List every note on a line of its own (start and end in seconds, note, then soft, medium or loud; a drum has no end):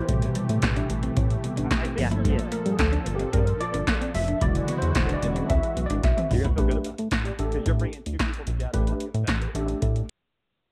0.00 1.94 E3 medium
0.00 1.94 G4 medium
0.00 0.59 C5 medium
0.08 0.29 A1 loud
0.08 1.94 B2 medium
0.08 1.43 C3 medium
0.08 1.43 G3 medium
0.08 1.96 A3 medium
0.08 0.17 A3 medium
0.08 kick loud
0.08 closed hi-hat loud
0.22 muted clean electric guitar stroke soft
0.22 closed hi-hat medium
0.35 0.44 G3 medium
0.35 closed hi-hat medium
0.49 0.59 A2 loud
0.49 closed hi-hat medium
0.62 0.83 A1 loud
0.62 kick loud
0.62 snare loud
0.62 clap medium
0.62 closed hi-hat loud
0.76 0.85 D4 medium
0.76 closed hi-hat medium
0.90 1.10 A1 medium
0.90 muted clean electric guitar stroke soft
0.90 closed hi-hat medium
1.03 1.12 C4 medium
1.03 closed hi-hat soft
1.17 1.37 A2 loud
1.17 1.25 C4 loud
1.17 kick loud
1.17 closed hi-hat medium
1.30 closed hi-hat soft
1.44 1.68 C3 medium
1.44 1.68 G3 soft
1.44 1.69 B3 medium
1.44 muted clean electric guitar stroke soft
1.44 closed hi-hat medium
1.57 1.68 A1 medium
1.57 1.66 D4 medium
1.57 closed hi-hat medium
1.71 kick loud
1.71 snare loud
1.71 clap medium
1.71 closed hi-hat medium
1.85 1.93 C4 medium
1.85 closed hi-hat medium
1.97 2.38 G1 loud
1.97 4.39 A#2 medium
1.97 2.75 F3 medium
1.97 4.38 F3 medium
1.97 2.75 A3 medium
1.97 2.75 A#3 medium
1.97 4.39 A4 medium
1.97 muted clean electric guitar stroke soft
1.97 open hi-hat medium
2.11 2.20 E4 medium
2.11 closed hi-hat soft
2.25 2.33 G3 medium
2.25 kick loud
2.25 closed hi-hat loud
2.38 muted clean electric guitar stroke soft
2.38 closed hi-hat medium
2.52 2.61 A3 medium
2.52 2.71 A#4 medium
2.52 closed hi-hat medium
2.66 2.75 G2 loud
2.66 closed hi-hat medium
2.72 2.79 G#4 medium
2.79 2.99 D2 loud
2.79 3.16 A4 medium
2.79 kick loud
2.79 snare loud
2.79 clap loud
2.79 closed hi-hat loud
2.92 3.01 D4 medium
2.92 closed hi-hat soft
3.06 3.26 G1 loud
3.06 muted clean electric guitar stroke soft
3.06 closed hi-hat medium
3.15 3.28 C4 medium
3.15 3.34 G4 medium
3.19 closed hi-hat soft
3.33 3.53 G2 loud
3.33 3.42 C4 medium
3.33 3.61 A#4 medium
3.33 kick loud
3.33 closed hi-hat medium
3.47 closed hi-hat soft
3.60 4.11 D5 loud
3.60 muted clean electric guitar stroke soft
3.60 closed hi-hat medium
3.74 3.84 G1 medium
3.74 3.83 D4 medium
3.74 closed hi-hat medium
3.87 kick loud
3.87 snare loud
3.87 clap medium
3.87 closed hi-hat medium
4.01 4.10 C4 medium
4.01 closed hi-hat medium
4.14 4.34 F1 loud
4.14 4.42 E5 loud
4.14 muted clean electric guitar stroke soft
4.14 open hi-hat medium
4.28 4.37 D4 medium
4.28 closed hi-hat soft
4.41 4.61 E1 loud
4.41 5.19 C#3 medium
4.41 5.18 D3 medium
4.41 6.55 E3 medium
4.41 5.19 F#3 medium
4.41 6.55 G#3 medium
4.41 5.19 G#3 medium
4.41 6.55 E4 medium
4.41 4.50 E4 medium
4.41 6.55 F#4 medium
4.41 4.75 D5 loud
4.41 kick loud
4.41 closed hi-hat medium
4.55 muted clean electric guitar stroke soft
4.55 closed hi-hat medium
4.68 4.77 B3 medium
4.68 closed hi-hat medium
4.78 5.15 C5 medium
4.78 closed hi-hat medium
4.82 4.92 E2 loud
4.95 5.15 E1 medium
4.95 kick loud
4.95 snare loud
4.95 clap medium
4.95 closed hi-hat loud
5.09 5.18 D4 medium
5.09 closed hi-hat soft
5.14 5.51 D5 loud
5.22 5.42 E1 medium
5.22 5.47 D3 soft
5.22 5.47 F#3 soft
5.22 5.47 G#3 soft
5.22 5.47 C#4 medium
5.22 muted clean electric guitar stroke soft
5.22 closed hi-hat medium
5.36 5.45 C4 medium
5.36 closed hi-hat soft
5.50 5.60 D2 loud
5.50 5.58 C4 medium
5.50 5.87 E5 loud
5.50 kick loud
5.50 closed hi-hat medium
5.63 closed hi-hat soft
5.77 5.86 B1 medium
5.77 muted clean electric guitar stroke soft
5.77 closed hi-hat medium
5.86 6.03 D5 medium
5.86 closed hi-hat medium
5.90 6.00 G#1 medium
5.90 5.99 D4 medium
6.04 6.13 B1 medium
6.04 6.29 E5 medium
6.04 kick loud
6.04 snare medium
6.04 closed hi-hat medium
6.17 6.26 C4 medium
6.17 closed hi-hat medium
6.17 high tom medium
6.31 6.41 B1 loud
6.31 muted clean electric guitar stroke soft
6.31 mid tom medium
6.31 open hi-hat medium
6.44 6.54 A#1 loud
6.44 6.53 E4 medium
6.44 closed hi-hat soft
6.44 floor tom medium
6.58 6.77 A1 loud
6.58 6.88 A3 medium
6.58 6.88 D4 medium
6.58 6.88 G4 medium
6.58 6.89 B4 medium
6.58 kick loud
6.58 closed hi-hat medium
6.71 closed hi-hat medium
6.84 closed hi-hat medium
6.98 7.08 A2 loud
6.98 closed hi-hat medium
7.11 7.31 A1 medium
7.11 kick loud
7.11 snare loud
7.11 clap medium
7.11 closed hi-hat medium
7.25 7.31 G4 medium
7.25 7.31 D5 medium
7.25 closed hi-hat soft
7.39 7.59 A1 medium
7.39 7.88 A3 medium
7.39 7.88 D4 medium
7.39 7.88 G4 medium
7.39 7.88 A4 medium
7.39 closed hi-hat medium
7.52 closed hi-hat soft
7.66 7.86 A2 loud
7.66 kick loud
7.66 closed hi-hat medium
7.79 closed hi-hat soft
7.93 closed hi-hat medium
8.06 8.16 D2 medium
8.06 closed hi-hat medium
8.19 kick loud
8.19 snare loud
8.19 clap medium
8.19 closed hi-hat medium
8.34 closed hi-hat medium
8.47 8.67 A#1 medium
8.47 closed hi-hat medium
8.60 closed hi-hat soft
8.73 8.94 A1 loud
8.73 9.04 A3 medium
8.73 9.04 D4 medium
8.73 9.04 G4 medium
8.73 9.04 B4 medium
8.73 kick medium
8.73 closed hi-hat medium
8.87 closed hi-hat medium
9.00 closed hi-hat medium
9.14 9.24 A2 loud
9.14 closed hi-hat medium
9.27 9.48 A1 medium
9.27 kick loud
9.27 snare loud
9.27 clap medium
9.27 closed hi-hat medium
9.41 9.47 G4 medium
9.41 9.48 B4 medium
9.41 closed hi-hat soft
9.55 9.74 A1 medium
9.55 10.04 A3 medium
9.55 10.04 D4 medium
9.55 10.04 G4 medium
9.55 10.04 A4 medium
9.55 closed hi-hat medium
9.68 closed hi-hat soft
9.82 10.02 A2 loud
9.82 kick loud
9.82 closed hi-hat medium
9.96 closed hi-hat soft